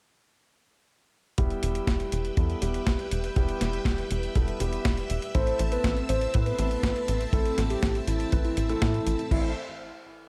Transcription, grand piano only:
1.38 2.34 G3 medium
1.38 2.34 B3 medium
1.38 2.34 E4 medium
1.38 2.34 G4 loud
2.37 2.59 G3 medium
2.37 2.59 B3 medium
2.37 2.59 E4 medium
2.37 2.59 A4 medium
2.62 3.33 G3 medium
2.62 3.33 B3 medium
2.62 3.33 E4 medium
2.62 3.33 G4 medium
3.36 4.33 G3 medium
3.36 4.33 B3 medium
3.36 4.33 E4 medium
3.36 4.33 G4 medium
4.35 4.57 G3 medium
4.35 4.57 B3 medium
4.35 4.57 E4 medium
4.35 4.57 A4 medium
4.60 5.32 G3 medium
4.60 5.32 B3 medium
4.60 5.32 E4 medium
4.60 5.32 G4 medium
5.35 6.31 A3 medium
5.35 6.31 C4 medium
5.35 6.31 E4 medium
5.35 6.31 A4 loud
6.34 6.56 A3 medium
6.34 6.56 C4 medium
6.34 6.56 E4 medium
6.34 6.56 B4 medium
6.59 7.30 A3 medium
6.59 7.30 C4 medium
6.59 7.30 E4 medium
6.59 7.30 A4 medium
7.33 8.29 A3 medium
7.33 8.29 C4 medium
7.33 8.29 E4 medium
7.33 8.29 A4 loud
8.32 8.54 A3 medium
8.32 8.54 C4 medium
8.32 8.54 E4 medium
8.32 8.54 B4 medium
8.69 9.28 A3 loud
8.69 9.28 C4 medium
8.69 9.28 E4 medium
8.69 9.28 A4 loud
9.31 9.50 A3 medium
9.31 9.50 C4 medium
9.31 9.50 E4 medium
9.31 9.50 A4 medium

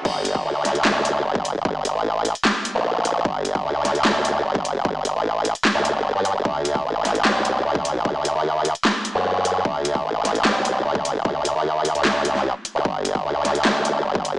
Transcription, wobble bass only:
0.05 0.43 G1 medium
0.45 0.63 D2 loud
0.65 0.83 D2 medium
0.85 1.23 D2 medium
1.25 1.63 G1 medium
1.65 1.94 G1 medium
1.95 2.34 A1 loud
2.75 3.23 A#1 loud
3.25 3.63 G1 loud
3.65 3.83 D2 loud
3.85 4.03 D2 loud
4.05 4.43 D2 loud
4.45 4.83 G1 loud
4.85 5.13 G1 loud
5.15 5.54 A1 loud
5.75 5.94 D2 loud
5.95 6.14 G1 loud
6.15 6.34 G2 loud
6.35 6.43 G1 medium
6.45 6.83 D2 medium
6.85 7.03 A1 loud
7.05 7.24 A1 loud
7.25 7.63 C2 loud
7.65 8.03 D2 loud
8.05 8.34 D2 loud
8.35 8.74 D#2 loud
9.15 9.63 F#2 loud
9.65 10.03 D2 loud
10.05 10.23 A1 loud
10.25 10.43 A1 loud
10.45 10.83 C2 medium
10.85 11.23 D2 loud
11.25 11.54 D2 loud
11.55 11.94 D#2 loud
11.95 12.36 D2 loud
12.36 12.54 C#2 loud
12.75 12.83 D2 medium
12.85 13.23 G1 loud
13.25 13.43 D2 medium
13.45 13.63 D2 loud
13.65 14.03 D2 medium
14.05 14.38 G1 loud

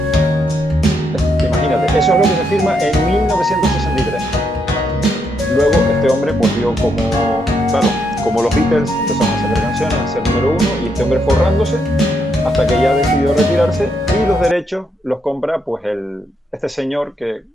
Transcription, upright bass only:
0.13 0.42 D#2 loud
0.70 0.81 D#2 loud
0.84 1.13 F2 loud
1.18 1.64 D#2 medium
1.89 2.17 D#2 medium
2.24 2.60 F#2 loud
2.59 2.87 A#1 loud
2.94 3.22 B1 loud
3.50 3.61 B1 loud
3.64 3.92 C#2 loud
3.98 4.27 B1 loud
4.55 4.66 B2 medium
4.68 4.85 B1 medium
4.89 5.01 C#2 medium
5.24 5.35 B1 medium
5.38 5.55 F#1 medium
5.59 5.70 F1 medium
5.73 6.01 F#1 loud
6.29 6.40 F#1 loud
6.43 6.71 G#1 loud
6.77 7.23 F#1 medium
7.47 7.76 F#1 loud
7.82 8.10 A#1 loud
8.17 8.45 F1 medium
8.51 8.80 F#1 loud
9.07 9.18 F#1 loud
9.20 9.49 G#1 loud
9.56 10.01 F#1 medium
10.25 10.60 F#1 loud
10.60 10.89 A#1 loud
10.95 11.24 C#2 medium
11.30 11.58 D#2 loud
11.85 11.97 D#2 loud
12.00 12.28 F2 loud
12.34 12.80 D#2 medium
13.04 13.32 D#2 medium
13.38 13.75 F#2 loud
13.73 14.02 A#1 medium
14.08 14.37 B1 loud

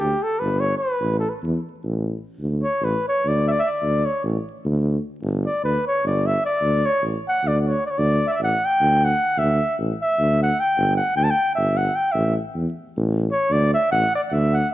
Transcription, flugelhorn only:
0.00 0.25 G4 medium
0.23 0.41 A4 medium
0.39 0.62 B4 medium
0.60 0.77 C#5 loud
0.77 1.18 B4 medium
1.20 1.31 A4 medium
1.29 1.32 B4 medium
2.63 2.86 C#5 medium
2.84 3.07 B4 medium
3.08 3.30 C#5 medium
3.28 3.47 D5 medium
3.47 3.61 D5 medium
3.47 3.50 E5 medium
3.59 3.68 E5 loud
3.66 4.07 D5 medium
4.05 4.24 C#5 medium
5.46 5.62 D5 medium
5.64 5.85 B4 medium
5.87 6.04 C#5 medium
6.07 6.28 D5 medium
6.26 6.44 E5 medium
6.45 6.87 D5 medium
6.85 7.03 C#5 medium
7.28 7.49 F#5 loud
7.47 7.61 D5 medium
7.61 7.69 D5 soft
7.67 7.83 C#5 medium
7.86 7.92 D5 medium
7.91 8.00 C#5 medium
7.98 8.29 D5 medium
8.27 8.35 D5 medium
8.27 8.31 E5 medium
8.33 8.42 E5 medium
8.43 8.67 F#5 loud
8.65 9.06 G5 medium
9.05 9.40 F#5 loud
9.39 9.79 E5 medium
10.02 10.38 E5 medium
10.43 10.61 F#5 medium
10.60 10.96 G5 medium
10.96 11.14 F#5 medium
11.16 11.25 G5 medium
11.24 11.32 A5 medium
11.30 11.54 G5 medium
11.55 11.79 E5 medium
11.77 11.97 F#5 medium
11.96 12.13 G5 medium
12.12 12.35 E5 medium
13.32 13.54 C#5 medium
13.52 13.73 D5 medium
13.74 13.90 E5 loud
13.92 14.12 F#5 loud
14.15 14.21 D5 medium
14.29 14.55 E5 medium
14.29 14.33 F#5 medium
14.54 14.71 F#5 medium

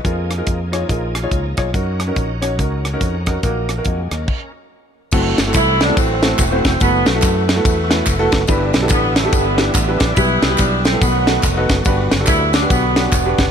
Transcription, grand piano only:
0.00 0.29 B4 soft
0.00 0.29 D#5 medium
0.04 0.29 D#4 medium
0.04 0.29 F4 medium
0.04 0.29 G#4 medium
0.04 0.29 A#4 medium
0.38 0.58 D#4 medium
0.38 0.58 F4 medium
0.38 0.58 G#4 medium
0.38 0.58 A#4 medium
0.72 0.83 D#4 medium
0.72 0.83 F4 medium
0.72 0.83 G#4 medium
0.72 0.83 C#5 medium
0.89 1.13 D#4 medium
0.89 1.13 F4 medium
0.89 1.14 G#4 medium
0.89 1.14 A#4 medium
1.23 1.43 D#4 medium
1.23 1.43 F4 medium
1.23 1.43 G#4 medium
1.23 1.43 C#5 medium
1.57 1.68 D#4 medium
1.57 1.68 F4 medium
1.57 1.68 G#4 medium
1.57 1.68 C#5 medium
1.73 1.98 C#4 medium
1.73 1.98 D#4 medium
1.73 1.98 F#4 medium
1.73 1.98 A#4 medium
2.07 2.27 C#4 medium
2.07 2.28 D#4 medium
2.07 2.28 F#4 medium
2.07 2.28 A#4 medium
2.41 2.52 C#4 medium
2.41 2.52 D#4 medium
2.41 2.52 F#4 medium
2.41 2.52 C#5 medium
2.59 2.83 C#4 medium
2.59 2.83 D#4 medium
2.59 2.84 F#4 medium
2.59 2.83 A#4 medium
2.93 3.13 C#4 medium
2.93 3.13 D#4 medium
2.93 3.13 F#4 medium
2.93 3.13 A#4 medium
3.26 3.37 C#4 medium
3.26 3.37 D#4 medium
3.26 3.37 F#4 medium
3.26 3.38 A#4 medium
3.43 4.08 A#2 medium
3.43 3.68 A#3 medium
3.43 3.68 D#4 medium
3.43 3.68 F#4 medium
3.43 3.68 A#4 medium
3.78 3.97 A#3 medium
3.78 3.97 D#4 medium
3.78 3.97 F#4 medium
3.78 3.98 A#4 medium
3.87 4.11 D#5 soft
3.87 4.11 F#5 medium
4.12 4.52 D#5 medium
5.12 5.37 A3 loud
5.12 5.37 C4 medium
5.12 5.37 E4 medium
5.12 5.37 F#4 medium
5.12 5.37 A4 medium
5.46 5.74 A3 medium
5.46 5.74 C4 medium
5.46 5.74 E4 medium
5.46 5.74 F#4 medium
5.46 5.75 A4 medium
5.88 6.08 A3 medium
5.88 6.08 C4 medium
5.88 6.08 E4 medium
5.88 6.08 F#4 medium
5.88 6.08 A4 medium
6.22 6.38 A3 medium
6.22 6.38 C4 medium
6.22 6.38 E4 medium
6.22 6.38 F#4 medium
6.22 6.38 A4 medium
6.51 6.71 A3 medium
6.51 6.72 C4 medium
6.51 6.72 E4 medium
6.51 6.72 F#4 medium
6.51 6.72 C5 medium
6.80 7.05 A3 medium
6.80 7.05 B3 medium
6.80 7.05 E4 medium
6.80 7.05 F#4 medium
6.80 7.05 A4 medium
7.15 7.42 A3 medium
7.15 7.42 B3 medium
7.15 7.42 E4 medium
7.15 7.43 F#4 medium
7.15 7.43 A4 medium
7.56 7.76 A3 medium
7.56 7.76 B3 medium
7.56 7.76 E4 medium
7.56 7.76 F#4 medium
7.56 7.76 A4 medium
7.89 8.05 A3 medium
7.89 8.06 B3 medium
7.89 8.06 E4 medium
7.89 8.06 F#4 medium
7.89 8.06 B4 medium
8.19 8.39 A3 medium
8.19 8.39 B3 medium
8.19 8.39 E4 medium
8.19 8.40 F#4 medium
8.19 8.40 A4 loud
8.48 9.12 G2 medium
8.48 8.73 B3 medium
8.48 8.73 D4 medium
8.48 8.73 E4 medium
8.48 8.73 G4 medium
8.48 8.73 B4 loud
8.81 9.10 B3 medium
8.81 9.10 D4 medium
8.81 9.10 E4 medium
8.81 9.10 G4 medium
8.81 9.10 A4 medium
9.25 9.44 B3 medium
9.25 9.44 D4 medium
9.25 9.45 E4 medium
9.25 9.44 G4 medium
9.25 9.45 A4 medium
9.57 9.74 B3 medium
9.57 9.74 D4 medium
9.57 9.74 E4 medium
9.57 9.74 G4 medium
9.57 9.74 B4 medium
9.88 10.08 B3 medium
9.88 10.08 D4 medium
9.88 10.08 E4 medium
9.88 10.08 G4 medium
9.88 10.08 B4 medium
10.17 10.81 B2 medium
10.17 10.42 G3 medium
10.17 10.41 B3 medium
10.17 10.42 E4 medium
10.17 10.42 G4 medium
10.17 10.42 B4 medium
10.50 10.78 G3 medium
10.50 10.78 B3 medium
10.50 10.78 E4 medium
10.50 10.78 G4 medium
10.50 10.79 B4 medium
10.92 11.01 G3 medium
10.92 11.01 B3 medium
10.92 11.01 E4 medium
10.92 11.01 G4 medium
10.92 11.01 A4 medium
11.01 11.65 B2 medium
11.27 11.42 B3 medium
11.27 11.43 D#4 medium
11.27 11.43 F#4 medium
11.27 11.43 A4 medium
11.27 11.43 B4 medium
11.57 11.77 B3 medium
11.57 11.77 D#4 medium
11.57 11.77 F#4 medium
11.57 11.77 A4 medium
11.57 11.77 B4 loud
11.86 12.50 G2 medium
11.86 12.10 B3 loud
11.86 12.10 D4 medium
11.86 12.10 F#4 medium
11.86 12.11 G4 medium
11.86 12.11 B4 loud
12.20 12.48 B3 medium
12.20 12.48 D4 medium
12.20 12.48 F#4 medium
12.20 12.48 G4 medium
12.20 12.48 A4 medium
12.62 12.82 B3 medium
12.62 12.82 D4 medium
12.62 12.82 F#4 medium
12.62 12.82 G4 medium
12.62 12.82 B4 medium
12.97 13.12 B3 medium
12.97 13.12 D4 medium
12.97 13.12 F#4 medium
12.97 13.12 G4 medium
12.97 13.12 B4 medium
13.26 13.46 B3 medium
13.26 13.46 D4 medium
13.26 13.46 F#4 medium
13.26 13.46 G4 medium
13.26 13.46 B4 medium

